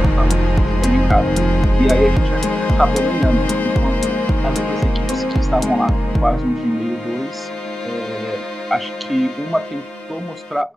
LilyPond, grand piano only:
\new Staff \with { instrumentName = "Grand piano" } { \clef bass \time 4/4 \key f \minor \tempo 4 = 113 ees8 f8 aes8 c'8 ees8 f8 aes8 c'8 | ees8 aes8 bes8 c'8 ees8 aes8 bes8 aes8 | ees8 aes8 bes8 c'8 ees8 aes8 bes8 ees8~ | ees8 r2. r8 |
r1 | }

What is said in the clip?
ela estava fermentada. E aí a gente acabou ganhando, enquanto as outras equipes que estavam lá quase um dia e meio, dois, é, acho que uma tentou mostrar